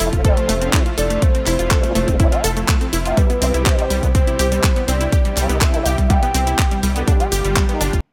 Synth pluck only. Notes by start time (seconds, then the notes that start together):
0.00 E4
0.13 F4
0.24 A4
0.37 A3
0.49 A3
0.61 C4
0.73 E4
0.86 F4
0.98 A4
1.10 A3
1.22 A3
1.35 C4
1.46 E4
1.59 F4
1.71 A4
1.83 A3
1.95 A3
2.08 C4
2.20 E4
2.32 F4
2.44 A4
2.57 A3
2.69 A3
2.81 C4
2.93 E4
3.05 F4
3.17 G3
3.30 B3
3.42 C4
3.54 E4
3.66 G4
3.79 G3
3.90 G3
4.03 B3
4.15 C4
4.28 E4
4.39 G4
4.52 G3
4.64 G3
4.76 B3
4.88 C4
5.01 E4
5.12 G4
5.25 G3
5.37 G3
5.50 B3
5.61 C4
5.74 E4
5.86 G4
5.98 G3
6.10 G3
6.23 B3
6.34 C4
6.47 E4
6.59 G4
6.71 G3
6.83 G3
6.96 B3
7.08 D4
7.20 F4
7.32 G4
7.45 G3
7.56 G3
7.69 B3
7.81 D4
7.93 F4